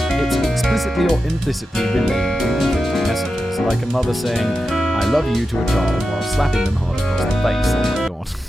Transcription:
0.09 upright bass A#1, alto saxophone C#4, tenor saxophone F4, ride
0.30 grand piano C#3 F#3 B3 D#4, snare
0.42 upright bass B1, alto saxophone A#3, tenor saxophone D#4, hi-hat pedal, ride
0.63 alto saxophone A#3, tenor saxophone C#4, kick, ride
0.75 upright bass C#2
0.96 grand piano D#3 G#3 C#4 F4
1.09 upright bass A#1, hi-hat pedal, ride
1.30 ride
1.41 upright bass F#1, ride
1.61 muted upright bass stroke
1.73 upright bass G#1, alto saxophone F#3, tenor saxophone A#3, hi-hat pedal, ride
1.94 grand piano C#3 F#3 B3 D#4, kick
2.06 upright bass A#1, alto saxophone A#3, tenor saxophone C#4, ride
2.17 upright bass F#1
2.28 upright bass D#1
2.39 upright bass C#2, grand piano C#3 F#3 B3 D#4, hi-hat pedal, ride
2.51 upright bass A#1
2.60 upright bass F#1, alto saxophone C#4, tenor saxophone F4, snare, ride
2.72 upright bass D#2, alto saxophone A#3, tenor saxophone D#4, ride
2.83 snare
2.92 grand piano D#3 G#3 C#4 F4, snare
3.04 upright bass F2, alto saxophone A#3, hi-hat pedal, ride
3.08 tenor saxophone C#4
3.25 alto saxophone F#3, tenor saxophone A#3, ride
3.37 upright bass F#2, ride
3.57 grand piano D#3 G#3 C#4 F#4, muted upright bass stroke
3.69 upright bass A#2, hi-hat pedal, ride
3.90 ride
4.02 upright bass G#2, grand piano E3 F#3 B3 G#4, ride
4.13 snare
4.25 snare
4.35 upright bass F#2, alto saxophone B3, tenor saxophone D#4, hi-hat pedal, ride
4.55 ride
4.68 upright bass E2, alto saxophone C#4, tenor saxophone E4, ride
5.00 upright bass D#2, snare, hi-hat pedal, ride
5.20 alto saxophone E4, tenor saxophone G#4, kick
5.33 upright bass C#2, snare, ride
5.54 grand piano E3 A#3 D#4 F#4, kick
5.66 upright bass A#1, alto saxophone C#4, tenor saxophone E4, snare, hi-hat pedal, ride
5.87 kick, ride
5.98 upright bass G#1, alto saxophone D#4, tenor saxophone F#4, ride
6.20 snare
6.31 upright bass F#1, hi-hat pedal, ride
6.53 alto saxophone F#4, tenor saxophone A#4, ride
6.64 upright bass E1, ride
6.92 upright bass F#1, alto saxophone G#3, tenor saxophone C4
6.97 alto saxophone G#3, tenor saxophone C#4, hi-hat pedal, ride
7.18 grand piano E3 A#3 D#4 F#4, ride
7.25 alto saxophone A#3, tenor saxophone D4
7.29 upright bass G#1, alto saxophone B3, tenor saxophone D#4, ride
7.62 upright bass A#1, grand piano G#3 C#4 F#4 A#4, hi-hat pedal, ride
7.84 snare, ride
7.94 upright bass C2, alto saxophone C4, tenor saxophone E4, ride

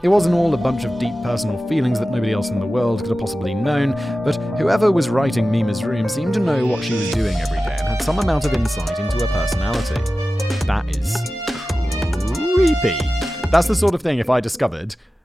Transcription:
0.17 clean electric guitar G3, analog synth pad G3 A#3 D4 A5, grand piano D#5
0.39 clean electric guitar G3, grand piano F5
0.61 clean electric guitar A#3, grand piano F5
0.83 clean electric guitar G3, grand piano D#5
1.04 clean electric guitar G3, grand piano F5
1.26 clean electric guitar G3, grand piano D#5
1.48 clean electric guitar G4, grand piano D5
1.70 clean electric guitar G4
1.91 clean electric guitar G3, grand piano D#5
2.13 clean electric guitar G3, grand piano D5
2.35 clean electric guitar A#3, grand piano D#5
2.56 clean electric guitar G3, grand piano D5
2.78 clean electric guitar G3, grand piano C5
3.00 clean electric guitar G3, grand piano A#4
3.22 clean electric guitar G4
3.44 clean electric guitar G4, grand piano C5
3.65 clean electric guitar A#2, analog synth pad F3 A#3 C4, grand piano D5
3.87 clean electric guitar A#2, grand piano D#5
4.09 clean electric guitar A#3, grand piano D#5
4.30 clean electric guitar A#2, grand piano D5
4.52 clean electric guitar A#2, grand piano D#5
4.74 clean electric guitar A#2, grand piano D5
4.96 clean electric guitar D4, grand piano C5
5.18 clean electric guitar D4
5.39 clean electric guitar A#2, grand piano D5
5.61 clean electric guitar A#2, grand piano C5
5.82 clean electric guitar A#3, grand piano D5
6.04 clean electric guitar A#2, grand piano C5
6.26 clean electric guitar A#2, grand piano A#4, reverse cymbal
6.48 clean electric guitar A#2, grand piano A4
6.69 clean electric guitar D4
6.91 clean electric guitar D4, grand piano A#4
7.13 808-style bass G1, grand piano D#5, kick, closed hi-hat, crash
7.35 grand piano F5
7.45 closed hi-hat
7.57 grand piano F5, violin section G5
7.67 cross-stick
7.78 grand piano D#5, closed hi-hat
8.00 grand piano F5, snare, clap, closed hi-hat
8.21 808-style bass G1, grand piano D#5, kick, closed hi-hat
8.43 grand piano D5, violin section F5, closed hi-hat
8.54 808-style bass G1, kick
8.65 808-style bass G1, violin section D#5, cross-stick, closed hi-hat
8.72 closed hi-hat
8.80 closed hi-hat
8.87 violin section D5, grand piano D#5, closed hi-hat
9.09 808-style bass G1, grand piano D5
9.19 closed hi-hat
9.30 grand piano D#5
9.41 808-style bass F1
9.52 808-style bass G1, grand piano D5, kick, closed hi-hat
9.74 grand piano C5, snare, clap
9.85 808-style bass D2
9.96 808-style bass G2, grand piano A#4, kick
10.06 closed hi-hat
10.18 violin section D5
10.39 grand piano C5, violin section D#5, closed hi-hat
10.50 snare, closed hi-hat
10.61 808-style bass A#1, kick, closed hi-hat
10.93 closed hi-hat
11.04 808-style bass A#2, violin section F5
11.15 cross-stick
11.26 closed hi-hat
11.48 snare, clap, closed hi-hat
11.69 808-style bass A#1, kick, closed hi-hat
11.91 808-style bass C2, violin section D#5, closed hi-hat
12.02 808-style bass A#1, kick
12.13 808-style bass A#1, violin section D5, cross-stick, closed hi-hat
12.20 closed hi-hat
12.28 closed hi-hat
12.35 violin section F5, closed hi-hat
12.57 808-style bass A#1
12.67 closed hi-hat
13.00 808-style bass A#1, kick, closed hi-hat
13.22 snare, clap
13.44 808-style bass A#1, kick, cross-stick
13.54 closed hi-hat
13.76 808-style bass F2
13.88 open hi-hat

